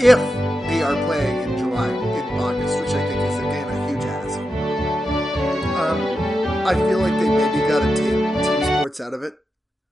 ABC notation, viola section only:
X:1
M:4/4
L:1/8
Q:1/4=109
K:G
V:1 name="Viola section" clef=bass
[D,G,] [D,G,] [D,G,] [D,G,] F, F, F, F, | [D,G,] [D,G,] [D,G,] [D,G,] [D,G,] [D,G,] [D,G,] [D,G,] | [D,F,] [D,F,] [D,F,] [D,F,] G, G, G, G, | [D,F,] [D,F,] [D,F,] [D,F,] [D,F,] [D,F,] [D,F,] [D,F,] |]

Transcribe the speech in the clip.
if they are playing in July, in August, which I think is again a huge ask. Um, Mhm. I feel like they maybe got to take team sports out of it.